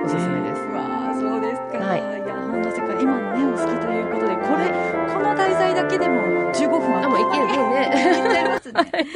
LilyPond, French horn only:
\new Staff \with { instrumentName = "French horn" } { \clef bass \time 4/4 \key f \major \tempo 4 = 112 a4 a8 bes8 c'4. r8 | c8 f8 a8 g8 f8 e8 f8 a8 | g8 f8 e8 d8 e8 d8 f4 | r8 g4 g4 g4 g8 | }